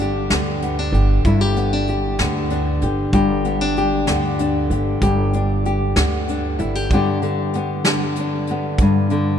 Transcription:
Already playing: G1 G2 D3 D4
0.02 G4
0.30 D2 D3 B3, snare, closed hi-hat
0.62 B3, closed hi-hat
0.79 D4
0.92 G1 G4, closed hi-hat
1.25 G1 G2 E4, kick, closed hi-hat
1.41 G4
1.56 B3, closed hi-hat
1.73 D4
1.87 G4, closed hi-hat
2.19 D2 D3 B3, snare, closed hi-hat
2.50 D4, closed hi-hat
2.81 G1 G4, closed hi-hat
3.13 G1 G2 G4, kick, closed hi-hat
3.44 B3, closed hi-hat
3.61 D4
3.76 G4, closed hi-hat
4.07 D2 D3 B3, snare, closed hi-hat
4.39 D4, closed hi-hat
4.70 G1 G4, closed hi-hat
5.01 G1 G2 G4, kick, closed hi-hat
5.33 D4, closed hi-hat
5.65 G4, closed hi-hat
5.96 D2 D3 B3, snare, closed hi-hat
6.28 D4, closed hi-hat
6.59 G1 E4, closed hi-hat
6.75 G4
6.91 G2 D3 B3 D4 G4, kick, closed hi-hat
7.22 D3, closed hi-hat
7.53 B3, closed hi-hat
7.85 D3, snare, closed hi-hat
8.16 closed hi-hat
8.20 D4
8.47 B3, closed hi-hat
8.78 G2, kick, closed hi-hat
9.10 D3, closed hi-hat

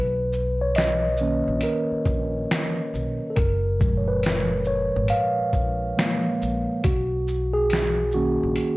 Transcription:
Already playing: B1 B4
0.33 shaker
0.61 C#5
0.75 D#5, finger snap, snare, closed hi-hat
1.17 D#3 A#3, shaker
1.21 C#4
1.48 A#1
1.61 A#4, closed hi-hat
1.92 muted upright bass stroke
2.06 A#1, kick, shaker
2.51 finger snap, snare, closed hi-hat
2.94 B1, shaker
3.30 A4
3.36 F#1 A#4, kick, closed hi-hat
3.79 A#2 F3 G#3, kick, shaker
3.97 C#5
4.08 B4
4.23 finger snap, snare, closed hi-hat
4.64 C#5, shaker
4.96 G#1
5.08 F5, closed hi-hat
5.38 muted upright bass stroke
5.53 A#1, kick, shaker
5.97 F3 G#3 A#3, finger snap, snare, closed hi-hat
6.42 A#1, shaker
6.84 B1 F#4, kick, closed hi-hat
7.28 shaker
7.54 G#4
7.70 finger snap, snare, closed hi-hat
8.12 D#3 A#3 C#4 F#4, shaker
8.43 A#1
8.56 closed hi-hat

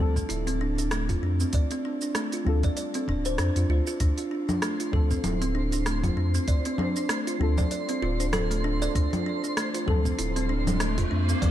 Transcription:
Already playing: G3
0.00 D2 F3 C4 A4
0.16 C4, kick, shaker
0.29 D1 E4, open hi-hat, shaker
0.47 C4, open hi-hat, shaker
0.61 D4
0.78 D4, open hi-hat, shaker
0.91 A3, cross-stick, open hi-hat, shaker
1.09 F4, kick, open hi-hat, shaker
1.22 F2 D4
1.40 C4, shaker
1.53 D2 D5, kick, open hi-hat, shaker
1.71 C4, open hi-hat, shaker
1.85 D4
2.01 D4, shaker
2.15 A3, cross-stick, open hi-hat, shaker
2.32 F4, open hi-hat, shaker
2.44 D2 G3 C4 D4 F4
2.48 A4
2.63 D5, kick, open hi-hat, shaker
2.77 D5, open hi-hat, shaker
2.94 C4, open hi-hat, shaker
3.08 D1 D4, kick
3.25 C5, open hi-hat, shaker
3.38 F2 D4, cross-stick, open hi-hat, shaker
3.56 F2 F4, open hi-hat, shaker
3.69 D2 F4
3.87 F4, shaker
4.00 D2 D4 C5, kick, open hi-hat, shaker
4.18 F4, open hi-hat, shaker
4.31 D4
4.49 D4, low conga, shaker
4.62 A3, cross-stick, open hi-hat, shaker
4.80 F4, open hi-hat, shaker
4.91 D2 F3 G3 C4 A4, kick
5.11 C4, kick, shaker
5.24 D1 E4, open hi-hat, low conga, shaker
5.42 C4, open hi-hat, shaker
5.55 D4
5.72 D4, open hi-hat, shaker
5.86 A3, cross-stick, open hi-hat, shaker
6.04 F4, kick, open hi-hat, low conga, shaker
6.17 F2 D4
6.34 C4, shaker
6.48 D2 D5, kick, open hi-hat, shaker
6.65 C4, open hi-hat, shaker
6.78 D4, low conga
6.96 D4, shaker
7.09 A3, cross-stick, open hi-hat, shaker
7.27 F4, open hi-hat, shaker
7.39 D2 G3 C4 D4 F4 A4
7.58 D5, kick, low conga, shaker
7.71 D5, open hi-hat, shaker
7.89 C4, open hi-hat, shaker
8.02 D1 F4
8.20 D4, open hi-hat, shaker
8.33 A4, cross-stick, open hi-hat, low conga, shaker
8.51 A3, open hi-hat, shaker
8.64 D4
8.82 D5, shaker
8.95 D2 D4, kick, open hi-hat, riser, shaker
9.13 F4, open hi-hat, low conga, shaker
9.26 D4
9.44 D4, shaker
9.57 A3, cross-stick, open hi-hat, shaker
9.74 F4, open hi-hat, shaker
9.86 D2 F3 G3 C4 A4, kick, low conga
10.05 C4, kick, shaker
10.19 D1 E4, open hi-hat, shaker
10.36 C4, open hi-hat, shaker
10.49 D4
10.67 D4, open hi-hat, low conga, shaker
10.80 A3, cross-stick, open hi-hat, shaker
10.98 F4, kick, open hi-hat, shaker
11.11 F2 D4
11.29 C4, shaker
11.42 D2 D5, kick, open hi-hat, low conga, shaker

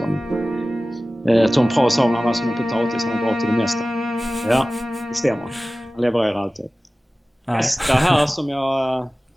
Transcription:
Already playing: G1 G2 F3 A#3 D#4 F4 G4
0.30 F3 A#3 D#4 A4
1.32 A#1 F3 A#3
1.37 D4 A#4

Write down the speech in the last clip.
Va? Men, eh, Tom Prahl sa han var som en potatis, han är bra till det mesta. Ja, det stämmer. Han levererar alltid. Nästa här som jag...